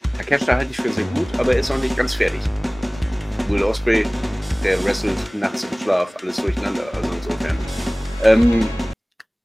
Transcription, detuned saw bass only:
\new Staff \with { instrumentName = "Detuned saw bass" } { \clef bass \time 4/4 \key fis \minor \tempo 4 = 161 r2 r8 fis,8. a,,8 e,,16 | gis,,2 gis,,2~ | gis,,4 fis,,8. gis,,8. gis,,4. | gis,,2 r2 |
r2 r8 gis,,4. | fis,,2 fis,,2 | }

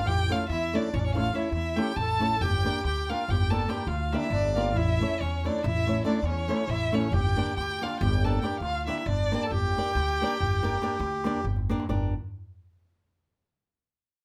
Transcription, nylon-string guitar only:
\new Staff \with { instrumentName = "Nylon-string guitar" } { \time 11/8 \tempo 4 = 139 r8 <a cis' e' a' cis''>8 r8 <a cis' e' a' cis''>8 r8 <a cis' e' a' cis''>8 <a cis' e' a' cis''>8 r8 <a cis' e' a' cis''>8 r8 <a cis' e' a' cis''>8 | r8 <bes d' g' bes' d''>8 r8 <bes d' g' bes' d''>8 r8 <bes d' g' bes' d''>8 <bes d' g' bes' d''>8 r8 <bes d' g' bes' d''>8 r8 <bes d' g' bes' d''>8 | r8 <a cis' e' a' cis''>8 r8 <a cis' e' a' cis''>8 r8 <a cis' e' a' cis''>8 <a cis' e' a' cis''>8 r8 <a cis' e' a' cis''>8 r8 <a cis' e' a' cis''>8 | r8 <bes d' g' bes' d''>8 r8 <bes d' g' bes' d''>8 r8 <bes d' g' bes' d''>8 <bes d' g' bes' d''>8 r8 <bes d' g' bes' d''>8 r8 <bes d' g' bes' d''>8 |
r8 <bes d' g' bes' d''>8 r8 <bes d' g' bes' d''>8 r8 <bes d' g' bes' d''>8 <bes d' g' bes' d''>8 r8 <bes d' g' bes' d''>8 r8 <bes d' g' bes' d''>8 | <d' g' bes' d''>8 r1 r4 | }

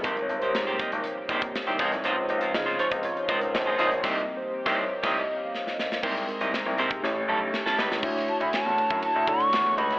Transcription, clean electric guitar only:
\new Staff \with { instrumentName = "Clean electric guitar" } { \time 4/4 \key aes \major \tempo 4 = 120 <bes ees' g' c''>16 r8 <bes ees' g' c''>16 r16 <bes ees' g' c''>16 <bes ees' g' ees''>16 r8. <bes ees' g' c''>16 r8 <bes ees' g' c''>16 <aes ees' f' c''>16 r16 | <aes ees' f' c''>16 r8 <aes ees' f' c''>16 r16 <aes ees' f' c''>16 <aes ees' f' des''>16 r8. <aes ees' f' c''>16 r8 <aes ees' f' c''>16 <aes ees' f' c''>16 r16 | <bes ees' g' c''>8 r8. <bes ees' g' c''>8 r16 <bes ees' g' ees''>8 r4. | <bes ees' g' c''>16 r8 <bes ees' g' ees''>16 r8 <bes ees' g' c''>16 r8. <g cis' e' a'>16 r8 <g cis' e' a'>16 <g cis' e' ces''>16 r16 |
\key d \lydian r1 | }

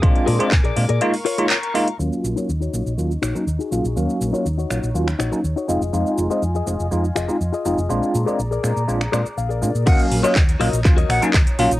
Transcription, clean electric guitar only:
\new Staff \with { instrumentName = "Clean electric guitar" } { \time 4/4 \key ees \dorian \tempo 4 = 122 << { r2 r8 f''8 bes''4 | r1 | r1 | r1 |
r2. \tuplet 3/2 { f''4 d''8 } | r1 | } \\ { r8 <aes' bes' d''>8 r16 <aes' bes' d''>16 r16 <aes' bes' d''>16 r8 <f' bes' des''>8 r4 | r8. <ees' ges' des''>16 r16 <ees' ges' des''>8. r8 <ees' ges' des''>16 r8 <ees' ges' aes'>8. | r8. <ees' ges' des''>16 r16 <ees' ges' des''>8. r8 <ees' ges' des''>16 r8 <ees' ges' des''>16 <f' aes' ees''>8~ | <f' aes' ees''>8 r16 <f' aes' ees''>16 r16 <f' aes' ees''>8. r8 <f' aes' ees''>16 r8 <f' aes' ees''>8. |
r8. <aes' bes' d''>16 r16 <aes' bes' d''>8. r8 <aes' bes' d''>16 r8 <aes' bes' d''>8. | <ges' bes' des'' ees''>8 r16 <ges' bes' des'' ees''>16 r8 <ges' bes' des'' ees''>8 r16 <ges' bes' des'' ees''>8. r4 | } >> }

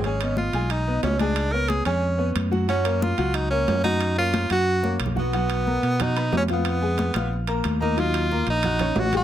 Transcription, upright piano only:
\new Staff \with { instrumentName = "Upright piano" } { \time 4/4 \key fis \major \tempo 4 = 182 <gis gis' gis''>8 <b b' dis''>4 <gis gis' gis''>4 <b b' dis''>4 <gis gis' gis''>8~ | <gis gis' gis''>8 <b b' cis''>4 <gis gis' gis''>4 <b b' cis''>4 <fis fis' fis''>8 | <fis fis' fis''>8 <ais ais' cis''>4 <fis fis' fis''>4 <ais ais' cis''>4 <fis fis' fis''>8~ | <fis fis' fis''>8 <ais ais' cis''>4 <fis fis' fis''>4 <ais ais' cis''>4 <fis fis' fis''>8 |
<fis fis' fis''>4 <b ais' ais''>4 <fis' fis'' fis'''>8 <b b' b''>4 <eis eis' eis''>8~ | <eis eis' eis''>8 <aes aes' aes''>4 <f' f'' f'''>4 <ais ais' ais''>4 <ais ais' ais''>8 | <fis dis' eis''>4 <ais ais' ais''>4 <fis' fis'' fis'''>8 <cis' cis'' cis'''>4 <g g' g''>8 | }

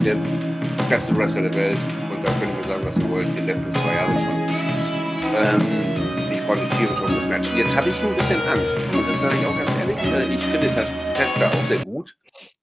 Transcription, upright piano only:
\new Staff \with { instrumentName = "Upright piano" } { \time 4/4 \key ees \phrygian \tempo 4 = 81 <fes des' ees'>4. <fes des' ees'>2~ <fes des' ees'>8 | <fes des' ees'>4. <fes des' ees''>2 <ees fes des'>8 | <ges des' ees'>4. <ges des' ees'>2~ <ges des' ees'>8 | <ges des' ees'>4. <ges des' ees'>2~ <ges des' ees'>8 | }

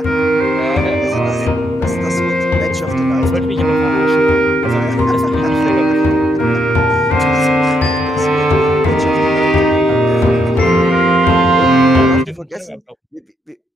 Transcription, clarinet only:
\new Staff \with { instrumentName = "Clarinet" } { \time 5/8 \key ees \lydian \tempo 4 = 86 bes'8 c''8 d''8 ees''8 r8 | c''2 r8 | bes'4. g'8 f'8 | ees'4. bes'4 |
c''4 r8 a'4 | g'2 r8 | a'8 bes'8 c''4. | }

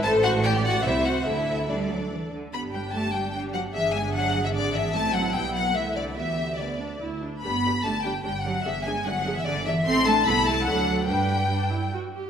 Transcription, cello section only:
\new Staff \with { instrumentName = "Cello section" } { \clef bass \time 3/4 \key g \major \tempo 4 = 148 a,2 c4 | d4 g8 fis8 e8 d8 | b8 g8 a8 g8 g8 fis8 | e8 gis8 fis8. e16 d8 e8 |
a8 fis8 g8 fis8 e8 d8 | e4 d4 r4 | b4 a8 g8 g8 fis8 | e8 gis8 fis8. e16 d8 e8 |
c'8 a8 b8 a8 fis4 | g2 r4 | }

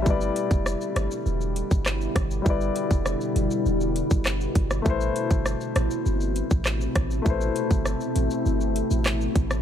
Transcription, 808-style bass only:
\new Staff \with { instrumentName = "808-style bass" } { \clef bass \time 4/4 \key a \minor \tempo 4 = 100 g,,8 r16 f,,8 r16 g,,16 r16 e,,8. g,,8. g,,8 | g,,8 r16 f,,8 r16 g,,16 r16 e,,8. g,,8. g,,8 | a,,8 r16 g,,8 r16 a,,16 r16 g,,8. a,,8. a,,8 | a,,8 r16 g,,8 r16 a,,16 r16 g,,8. a,,8. a,,8 | }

